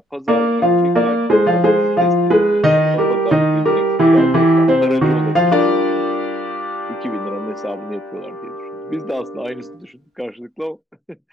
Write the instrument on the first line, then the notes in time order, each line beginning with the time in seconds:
upright piano
0.28 A#3 A#4 D5
0.62 F3 F4 F5
0.95 A#3 A#4 D5
1.30 G#3 G#4 C5
1.46 F3 F4 F5
1.64 G#3 G#4 C5
1.97 F3 F4 F5
2.30 G#3 G#4 B4
2.64 D#3 D#4 D#5
2.98 G3 G4 A#4
3.31 D#3 D#4 D#5
3.65 G3 G4 A#4
3.99 E3 E4 G4
4.17 C3 C4 C5
4.34 E3 E4 G4
4.68 C3 C4 C5
5.01 D#3 D#4 F#4
5.35 F3 F4 F5
5.51 G3 D4 F4 G4 A#4 D5